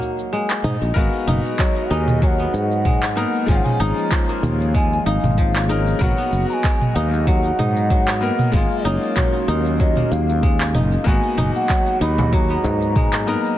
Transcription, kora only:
Already playing: F#3 G#3 A#3 D#4
0.33 G#3
0.64 D#4
0.96 G#3
1.27 D#4
1.59 F#3
1.91 D#4
2.22 F#3
2.39 B3
2.85 G#3
3.17 D#4
3.48 F3
3.80 D#4
4.11 F3
4.29 A#3
4.75 G#3
5.06 D#4
5.38 F3
5.69 D#4
6.01 F#3
6.18 B3
6.64 G#3
6.96 D#4
7.27 F#3
7.59 D#4
7.90 F#3
8.08 B3
8.53 G#3
8.85 D#4
9.16 F#3
9.48 D#4
9.80 F#3
9.97 A#3
10.43 G#3
10.74 D#4
11.06 G#3
11.38 D#4
11.69 F#3
12.01 D#4
12.33 F#3
12.50 B3
12.96 G#3
13.27 D#4

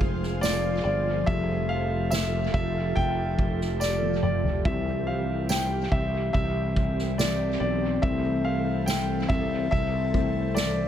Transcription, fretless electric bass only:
Already playing: F1
0.85 G1
1.27 F1
2.54 F1
2.97 F1
4.65 C2
5.92 C2
6.34 C2
7.61 B1
8.03 C2
9.30 C2
9.72 C2

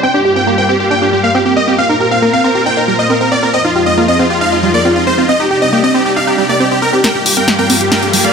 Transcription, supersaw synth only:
0.03 G5
0.14 G4
0.25 G4
0.36 G5
0.47 G4
0.58 G5
0.69 G4
0.80 G4
0.91 G5
1.02 G4
1.13 G4
1.24 F5
1.35 G4
1.46 G4
1.57 D#5
1.68 G4
1.78 F5
1.89 A#4
2.00 A#4
2.11 F5
2.22 A#4
2.33 F5
2.44 A#4
2.55 A#4
2.66 G5
2.77 A#4
2.88 A#4
2.99 D#5
3.10 A#4
3.21 A#4
3.32 D5
3.43 A#4
3.54 D#5
3.65 F4
3.75 F4
3.86 D#5
3.98 F4
4.08 D#5
4.19 F4
4.30 F4
4.41 F5
4.52 F4
4.63 F4
4.74 D5
4.85 F4
4.96 F4
5.07 C5
5.18 F4
5.29 D#5
5.40 G4
5.51 G4
5.62 D#5
5.73 G4
5.84 D#5
5.95 G4
6.06 G4
6.17 F5
6.27 G4
6.38 G4
6.49 D5
6.60 G4
6.71 G4
6.82 A#4
6.93 G4
7.04 A#4 G5
7.15 G4
7.26 G4
7.37 A#4 G5
7.48 G4
7.59 A#4 G5
7.70 G4
7.81 G4
7.92 A#4 G5
8.03 G4
8.14 G4
8.24 D5 F5

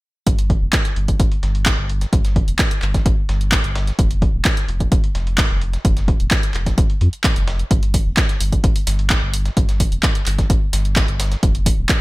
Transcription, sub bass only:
0.27 G1
0.62 F1
0.96 G1
1.43 G1
1.78 G1
2.13 G1
2.48 F1
2.82 G1
3.29 G1
3.64 G1
3.99 F1
4.34 D#1
4.68 F1
5.15 F1
5.50 F1
5.85 F1
6.20 D#1
6.54 F1
7.01 F2
7.36 F1
7.71 G1
8.06 F1
8.41 G1
8.87 G1
9.22 G1
9.57 G1
9.92 F1
10.27 G1
10.73 G1
11.08 G1
11.43 F1
11.78 D#1

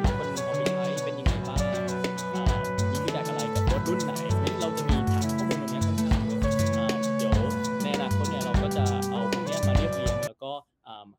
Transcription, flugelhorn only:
0.07 B4
0.38 C#5
1.59 D5
1.89 B4
2.48 B4
3.08 A4
3.69 B4
4.30 A4
4.93 F#4
5.23 E4
6.44 C#5
7.35 B4
7.95 B4
8.56 G4
9.16 B4
9.47 D5

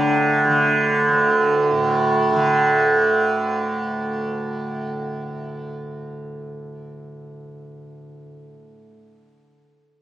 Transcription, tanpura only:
Already playing: D2 A2 D3
0.45 D3
1.08 D2
1.71 A2
2.31 D3

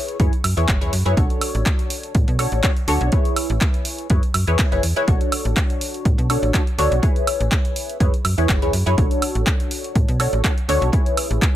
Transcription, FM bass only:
0.20 F#2
0.44 F#2
0.57 E2
0.68 F#1
0.81 E2
0.93 F#2
1.06 F#2
1.17 B1
1.55 A1
2.15 A2
2.28 B2
2.52 A1
2.88 D2
3.01 B1
3.50 A1
4.10 F#2
4.34 F#2
4.48 E2
4.72 F#1
4.83 E2
5.08 B1
5.45 A1
6.05 A2
6.18 B2
6.42 A1
6.78 D2
6.91 B1
7.40 A1
8.00 F#2
8.25 F#2
8.38 E2
8.49 F#1
8.62 E2
8.73 F#2
8.87 F#2
8.98 B1
9.35 A1
9.95 A2
10.08 B2
10.33 A1
10.68 D2
10.82 B1
11.30 A1

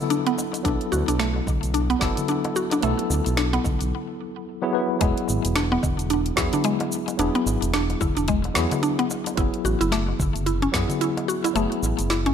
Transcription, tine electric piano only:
Already playing: F#3 B3 E4 A4
0.63 F#3 B3 E4
0.67 A4
1.99 F#3 B3 E4 A4
2.81 F#3 B3 E4 A4
4.62 F#3 B3 E4 G#4
4.73 F#3 B3 E4 B4
4.99 F#3 B3 E4
5.03 G#4
6.36 F#3 B3 E4 G#4
7.17 F#3 B3 E4 G#4
8.54 F#3 B3 E4 G#4
9.35 F#3 B3 E4 G#4
10.72 F#3 B3 E4 G#4
11.53 F#3 B3 E4 G#4

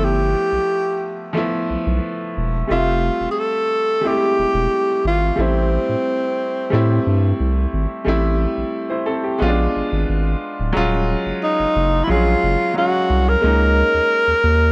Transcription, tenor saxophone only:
0.04 G4
2.71 F4
3.31 G#4
3.39 A4
4.07 G4
5.07 F4
5.41 C4
11.43 D#4
12.04 E4
12.10 F4
12.77 F#4
13.29 A#4

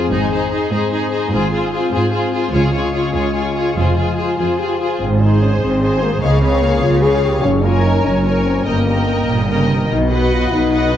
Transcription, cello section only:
0.11 G#2
0.71 G#2
1.31 G#2
1.92 G#2
2.53 C#2
3.15 C#2
3.77 F2
4.39 F2
5.02 G#2
5.62 G#2
6.23 C#3
6.83 C#3
7.44 F#2
8.05 F#2
8.67 G2
9.29 A#2
9.50 C#3
9.70 C3
9.91 B2
10.52 B2

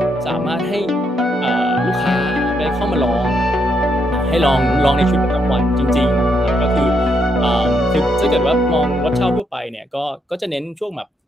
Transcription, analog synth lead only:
Already playing: D5
1.18 F#5
1.77 G#5
3.24 A5
4.41 F#5
5.89 D5
6.47 E5
7.21 F#5
7.36 D5
7.79 C#5
7.94 B4

